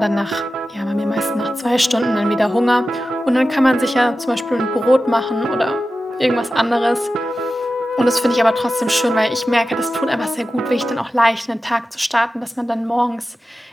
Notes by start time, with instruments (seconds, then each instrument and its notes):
Already playing: trombone E4
0.32 clean electric guitar E4 G#4 B4 E5
0.54 clean electric guitar E4 G#4 B4 E5
0.76 trombone C#4
1.17 clean electric guitar E4 G#4 B4 E5
1.40 clean electric guitar E4 G#4 B4 E5
1.62 trombone B3
2.02 clean electric guitar E4 G#4 B4 E5, trombone E4
2.24 clean electric guitar E4 G#4 B4 E5
2.47 trombone F#4
2.87 clean electric guitar E4 G#4 B4 E5, trombone E4
3.10 clean electric guitar E4 G#4 B4 E5
3.33 trombone D#4
3.73 trombone C#4, clean electric guitar E4 G#4 C#5 E5
3.95 clean electric guitar E4 G#4 C#5 E5
4.17 trombone E4
4.59 clean electric guitar E4 G#4 C#5 E5, trombone G#4
4.82 clean electric guitar E4 G#4 C#5 E5, trombone A#4
5.02 trombone G#4
5.44 clean electric guitar E4 G#4 C#5 E5, trombone F#4
5.66 clean electric guitar E4 G#4 C#5 E5, trombone G#4
5.90 trombone F#4
6.29 clean electric guitar E4 G#4 C#5 E5
6.52 clean electric guitar E4 G#4 C#5 E5
6.75 trombone G#4
7.15 clean electric guitar E4 G#4 B4 E5, trombone B4
7.37 clean electric guitar E4 G#4 B4 E5
8.01 clean electric guitar E4 G#4 B4 E5
8.24 clean electric guitar E4 G#4 B4 E5
8.87 clean electric guitar E4 G#4 B4 E5
9.10 clean electric guitar E4 G#4 B4 E5
9.72 clean electric guitar E4 G#4 B4 E5, trombone E4
9.95 clean electric guitar E4 G#4 B4 E5
10.18 trombone D#4
10.58 trombone C#4, clean electric guitar D#4 F#4 B4 D#5
10.81 clean electric guitar D#4 F#4 B4 D#5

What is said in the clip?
dann nach ja bei mir meistens nach zwei Stunden dann wieder Hunger. Und dann kann man sich ja zum Beispiel ein Brot machen oder irgendwas anderes. Und das finde ich aber trotzdem schön, weil ich merke, das tut einfach sehr gut, wirklich dann auch leicht in den Tag zu starten, dass man dann morgens,